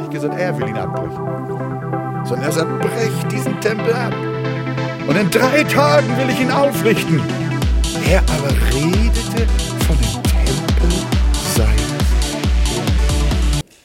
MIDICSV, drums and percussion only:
0, 0, Header, 1, 2, 480
1, 0, Start_track
1, 0, Key_signature, 1, "minor"
1, 0, Tempo, 437956
1, 671, Time_signature, 4, 2, 24, 8
1, 14915, End_track
2, 0, Start_track
2, 0, Title_t, "Drums"
2, 8351, Note_on_c, 9, 36, 114
2, 8351, Note_on_c, 9, 38, 47
2, 8351, Note_on_c, 9, 42, 81
2, 8460, Note_off_c, 9, 36, 0
2, 8461, Note_off_c, 9, 38, 0
2, 8461, Note_off_c, 9, 42, 0
2, 8591, Note_on_c, 9, 46, 104
2, 8700, Note_off_c, 9, 46, 0
2, 8710, Note_on_c, 9, 42, 53
2, 8820, Note_off_c, 9, 42, 0
2, 8830, Note_on_c, 9, 38, 49
2, 8830, Note_on_c, 9, 42, 82
2, 8831, Note_on_c, 9, 36, 118
2, 8940, Note_off_c, 9, 36, 0
2, 8940, Note_off_c, 9, 38, 0
2, 8940, Note_off_c, 9, 42, 0
2, 8950, Note_on_c, 9, 42, 37
2, 9060, Note_off_c, 9, 42, 0
2, 9070, Note_on_c, 9, 46, 100
2, 9180, Note_off_c, 9, 46, 0
2, 9190, Note_on_c, 9, 42, 53
2, 9299, Note_off_c, 9, 42, 0
2, 9310, Note_on_c, 9, 38, 50
2, 9310, Note_on_c, 9, 42, 82
2, 9311, Note_on_c, 9, 36, 116
2, 9420, Note_off_c, 9, 36, 0
2, 9420, Note_off_c, 9, 38, 0
2, 9420, Note_off_c, 9, 42, 0
2, 9550, Note_on_c, 9, 46, 105
2, 9660, Note_off_c, 9, 46, 0
2, 9671, Note_on_c, 9, 42, 55
2, 9780, Note_off_c, 9, 42, 0
2, 9791, Note_on_c, 9, 36, 119
2, 9791, Note_on_c, 9, 38, 49
2, 9791, Note_on_c, 9, 42, 74
2, 9900, Note_off_c, 9, 36, 0
2, 9900, Note_off_c, 9, 38, 0
2, 9900, Note_off_c, 9, 42, 0
2, 10031, Note_on_c, 9, 46, 100
2, 10141, Note_off_c, 9, 46, 0
2, 10151, Note_on_c, 9, 42, 53
2, 10261, Note_off_c, 9, 42, 0
2, 10271, Note_on_c, 9, 36, 117
2, 10271, Note_on_c, 9, 38, 51
2, 10271, Note_on_c, 9, 42, 81
2, 10380, Note_off_c, 9, 36, 0
2, 10380, Note_off_c, 9, 38, 0
2, 10380, Note_off_c, 9, 42, 0
2, 10391, Note_on_c, 9, 42, 37
2, 10501, Note_off_c, 9, 42, 0
2, 10510, Note_on_c, 9, 46, 107
2, 10620, Note_off_c, 9, 46, 0
2, 10631, Note_on_c, 9, 42, 52
2, 10740, Note_off_c, 9, 42, 0
2, 10750, Note_on_c, 9, 36, 118
2, 10751, Note_on_c, 9, 38, 55
2, 10751, Note_on_c, 9, 42, 84
2, 10860, Note_off_c, 9, 36, 0
2, 10860, Note_off_c, 9, 38, 0
2, 10860, Note_off_c, 9, 42, 0
2, 10870, Note_on_c, 9, 46, 58
2, 10980, Note_off_c, 9, 46, 0
2, 10990, Note_on_c, 9, 46, 109
2, 11100, Note_off_c, 9, 46, 0
2, 11110, Note_on_c, 9, 42, 53
2, 11220, Note_off_c, 9, 42, 0
2, 11230, Note_on_c, 9, 36, 126
2, 11230, Note_on_c, 9, 38, 54
2, 11230, Note_on_c, 9, 42, 76
2, 11340, Note_off_c, 9, 36, 0
2, 11340, Note_off_c, 9, 38, 0
2, 11340, Note_off_c, 9, 42, 0
2, 11470, Note_on_c, 9, 46, 109
2, 11579, Note_off_c, 9, 46, 0
2, 11591, Note_on_c, 9, 42, 54
2, 11700, Note_off_c, 9, 42, 0
2, 11710, Note_on_c, 9, 36, 121
2, 11711, Note_on_c, 9, 38, 57
2, 11711, Note_on_c, 9, 42, 73
2, 11820, Note_off_c, 9, 36, 0
2, 11820, Note_off_c, 9, 38, 0
2, 11820, Note_off_c, 9, 42, 0
2, 11950, Note_on_c, 9, 46, 105
2, 12059, Note_off_c, 9, 46, 0
2, 12070, Note_on_c, 9, 42, 51
2, 12180, Note_off_c, 9, 42, 0
2, 12190, Note_on_c, 9, 36, 123
2, 12190, Note_on_c, 9, 38, 60
2, 12190, Note_on_c, 9, 42, 77
2, 12299, Note_off_c, 9, 38, 0
2, 12299, Note_off_c, 9, 42, 0
2, 12300, Note_off_c, 9, 36, 0
2, 12430, Note_on_c, 9, 46, 111
2, 12539, Note_off_c, 9, 46, 0
2, 12550, Note_on_c, 9, 42, 49
2, 12660, Note_off_c, 9, 42, 0
2, 12670, Note_on_c, 9, 36, 121
2, 12670, Note_on_c, 9, 38, 60
2, 12670, Note_on_c, 9, 42, 79
2, 12780, Note_off_c, 9, 36, 0
2, 12780, Note_off_c, 9, 38, 0
2, 12780, Note_off_c, 9, 42, 0
2, 12790, Note_on_c, 9, 42, 35
2, 12900, Note_off_c, 9, 42, 0
2, 12910, Note_on_c, 9, 46, 113
2, 13020, Note_off_c, 9, 46, 0
2, 13030, Note_on_c, 9, 42, 51
2, 13140, Note_off_c, 9, 42, 0
2, 13150, Note_on_c, 9, 36, 123
2, 13151, Note_on_c, 9, 38, 61
2, 13151, Note_on_c, 9, 42, 74
2, 13259, Note_off_c, 9, 36, 0
2, 13260, Note_off_c, 9, 38, 0
2, 13260, Note_off_c, 9, 42, 0
2, 13390, Note_on_c, 9, 46, 113
2, 13500, Note_off_c, 9, 46, 0
2, 13511, Note_on_c, 9, 42, 51
2, 13620, Note_off_c, 9, 42, 0
2, 13630, Note_on_c, 9, 36, 121
2, 13630, Note_on_c, 9, 38, 61
2, 13630, Note_on_c, 9, 42, 73
2, 13739, Note_off_c, 9, 36, 0
2, 13740, Note_off_c, 9, 38, 0
2, 13740, Note_off_c, 9, 42, 0
2, 13870, Note_on_c, 9, 46, 111
2, 13980, Note_off_c, 9, 46, 0
2, 13990, Note_on_c, 9, 42, 52
2, 14100, Note_off_c, 9, 42, 0
2, 14109, Note_on_c, 9, 36, 121
2, 14110, Note_on_c, 9, 38, 65
2, 14110, Note_on_c, 9, 42, 74
2, 14219, Note_off_c, 9, 36, 0
2, 14220, Note_off_c, 9, 38, 0
2, 14220, Note_off_c, 9, 42, 0
2, 14230, Note_on_c, 9, 42, 35
2, 14340, Note_off_c, 9, 42, 0
2, 14349, Note_on_c, 9, 36, 64
2, 14349, Note_on_c, 9, 46, 113
2, 14459, Note_off_c, 9, 36, 0
2, 14459, Note_off_c, 9, 46, 0
2, 14470, Note_on_c, 9, 42, 50
2, 14580, Note_off_c, 9, 42, 0
2, 14590, Note_on_c, 9, 36, 120
2, 14590, Note_on_c, 9, 38, 69
2, 14590, Note_on_c, 9, 42, 75
2, 14699, Note_off_c, 9, 36, 0
2, 14699, Note_off_c, 9, 38, 0
2, 14699, Note_off_c, 9, 42, 0
2, 14709, Note_on_c, 9, 46, 63
2, 14819, Note_off_c, 9, 46, 0
2, 14829, Note_on_c, 9, 46, 105
2, 14915, Note_off_c, 9, 46, 0
2, 14915, End_track
0, 0, End_of_file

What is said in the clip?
nicht gesagt, er will ihn abbrechen, sondern er sagt, brech diesen Tempel ab. Und in drei Tagen will ich ihn aufrichten. Er aber redete von dem Tempel seines Leibes.